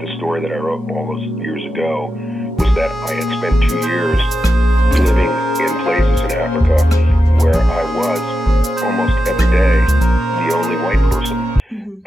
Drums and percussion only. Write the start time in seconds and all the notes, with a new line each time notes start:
2.59 kick, cabasa
3.07 cabasa
3.21 cabasa
3.69 cabasa
3.82 cabasa
4.13 kick
4.31 cabasa
4.44 cross-stick, cabasa
4.93 cabasa
5.06 cabasa
5.55 cabasa
5.67 cabasa
6.17 kick, cabasa
6.30 cabasa
6.61 kick
6.78 cabasa
6.91 cross-stick, cabasa
7.10 kick
7.40 cabasa
7.53 kick, cabasa
8.03 cabasa
8.16 cabasa
8.64 cabasa
8.78 cabasa
9.08 kick
9.26 cabasa
9.39 cross-stick, cabasa
9.89 cabasa
10.01 cabasa
10.50 cabasa
10.63 cabasa
11.12 kick, cabasa
11.25 cabasa
11.56 kick